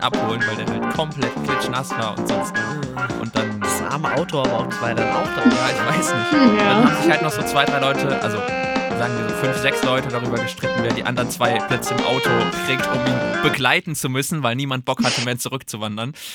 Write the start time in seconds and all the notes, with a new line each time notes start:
0.01 muted clean electric guitar stroke, closed hi-hat
0.12 G#1 G#3 D#4 G4, snare, closed hi-hat, high conga
0.28 G#1, muted clean electric guitar stroke, closed hi-hat, high conga
0.39 G#3 D#4 G#4, open hi-hat, low conga
0.55 A1, muted clean electric guitar stroke, closed hi-hat, high conga
0.66 A#1, muted clean electric guitar stroke, kick, closed hi-hat, muted conga, low conga
0.82 G#3 D4 G4
0.94 kick, closed hi-hat, high conga
1.09 D2, muted clean electric guitar stroke, closed hi-hat
1.21 G#3 G4 C5, snare, closed hi-hat, muted conga
1.36 D2, muted clean electric guitar stroke, closed hi-hat
1.48 G#3 D4 G4 C5, kick, snare, closed hi-hat, muted conga
1.63 C2, muted clean electric guitar stroke, closed hi-hat, low conga
1.75 muted clean electric guitar stroke, closed hi-hat, muted conga, high conga
1.90 G#3 D4 G4, snare, closed hi-hat
2.02 A#1, muted clean electric guitar stroke, closed hi-hat, muted conga, high conga
2.17 A#1, muted clean electric guitar stroke, closed hi-hat
2.29 C2 G#3 D4 G4, snare, closed hi-hat, high conga
2.44 muted clean electric guitar stroke, closed hi-hat, high conga
2.54 A1 G#3 D4 G#4, open hi-hat, muted conga, low conga
2.70 muted clean electric guitar stroke, closed hi-hat, high conga
2.82 muted clean electric guitar stroke, kick, closed hi-hat
2.97 G#3 D4 G4, closed hi-hat
3.09 A#1, kick, closed hi-hat, muted conga
3.23 muted clean electric guitar stroke, closed hi-hat
3.36 G#3 G4 C5, snare, closed hi-hat, muted conga
3.50 F2, muted clean electric guitar stroke, closed hi-hat
3.61 F2 G#3 D4 G4 C5, closed hi-hat
3.78 muted clean electric guitar stroke, closed hi-hat, low conga
3.90 muted clean electric guitar stroke, closed hi-hat, muted conga, high conga
4.04 G#3 D4 G4, snare, closed hi-hat
4.17 kick, closed hi-hat, muted conga, high conga
4.32 muted clean electric guitar stroke, closed hi-hat
4.44 C2 G#3 D4 G4, snare, closed hi-hat, muted conga, high conga
4.58 C2, muted clean electric guitar stroke, kick, closed hi-hat, high conga
4.70 G#3 D4 G#4, open hi-hat, low conga
4.85 E1, muted clean electric guitar stroke, closed hi-hat, high conga
4.97 F1 G#3 C4 D#4 G4, kick, closed hi-hat, low conga
5.12 C4 D#4 C5, closed hi-hat
5.24 F4, muted clean electric guitar stroke, kick, closed hi-hat, muted conga
5.39 A#1 G#3 A#3 D#4 G4 A#4, closed hi-hat
5.51 snare, closed hi-hat
5.55 D#4
5.66 A#1 G#3 C4 G#4, muted clean electric guitar stroke, closed hi-hat
5.78 G#3 A#3 D#4 G4 A#4, closed hi-hat, muted conga
5.94 G#1, muted clean electric guitar stroke, closed hi-hat, low conga
6.05 C4 F4 C5, muted clean electric guitar stroke, closed hi-hat, muted conga, high conga
6.20 muted clean electric guitar stroke, closed hi-hat
6.32 F1 G#3 C4 D#4 G4 C5, kick, closed hi-hat, muted conga, high conga
6.47 F1, muted clean electric guitar stroke, kick, closed hi-hat
6.59 G#1, muted clean electric guitar stroke, snare, closed hi-hat, high conga
6.75 muted clean electric guitar stroke, closed hi-hat, high conga
6.85 E1 G#3 D#4, kick, open hi-hat, low conga
6.89 C4 G4
7.01 muted clean electric guitar stroke, closed hi-hat, high conga
7.12 A#3, closed hi-hat, low conga
7.29 G#3, closed hi-hat
7.40 F1 A#3, kick, closed hi-hat, muted conga
7.56 closed hi-hat
7.67 snare, closed hi-hat
7.82 C2, closed hi-hat
7.94 C2 C4, closed hi-hat, muted conga
8.10 A#3, closed hi-hat, low conga
8.21 G#3, closed hi-hat, high conga
8.37 B3, closed hi-hat
8.48 C4, kick, closed hi-hat, muted conga, high conga
8.63 kick, closed hi-hat
8.75 G#1, snare, closed hi-hat, high conga
8.90 G#1 A#3, kick, closed hi-hat, high conga
9.00 G#3, open hi-hat, muted conga, low conga
9.16 A1, closed hi-hat, high conga
9.29 A#1, kick, closed hi-hat, low conga
9.43 C4 C5, closed hi-hat
9.56 kick, closed hi-hat, muted conga
9.70 D2 A#3 A#4, closed hi-hat
9.82 snare, closed hi-hat, muted conga
9.98 D2 G#3 G#4, closed hi-hat
10.10 A#3 A#4, closed hi-hat
10.24 C2, closed hi-hat, low conga
10.36 C4 C5, closed hi-hat, high conga
10.52 closed hi-hat
10.62 A#1 C4 C5, kick, closed hi-hat, high conga
10.78 A#1, kick, closed hi-hat
10.90 C2, snare, closed hi-hat, muted conga, high conga
11.05 closed hi-hat, high conga
11.16 A1, kick, open hi-hat, muted conga, low conga
11.32 closed hi-hat, high conga
11.43 G#3 D4 G4, closed hi-hat, low conga
11.60 closed hi-hat
11.70 A#1 F4, kick, closed hi-hat, muted conga
11.86 G#3 D4 G4 G#4, closed hi-hat
11.98 A#4, snare, closed hi-hat, muted conga
12.13 F2, muted clean electric guitar stroke, closed hi-hat
12.24 F2 G#3 D4 G4 G#4, snare, closed hi-hat, muted conga
12.40 G#4, muted clean electric guitar stroke, closed hi-hat, low conga
12.51 F4, muted clean electric guitar stroke, closed hi-hat, high conga
12.67 muted clean electric guitar stroke, closed hi-hat
12.79 G#3 D4 G4, kick, closed hi-hat, high conga
12.94 muted clean electric guitar stroke, kick, closed hi-hat
13.06 C2, muted clean electric guitar stroke, snare, closed hi-hat, muted conga, high conga
13.21 A#1, kick, closed hi-hat, high conga
13.32 G#3 D4 F4 G4, closed hi-hat, muted conga, low conga
13.47 G#1, muted clean electric guitar stroke, closed hi-hat, high conga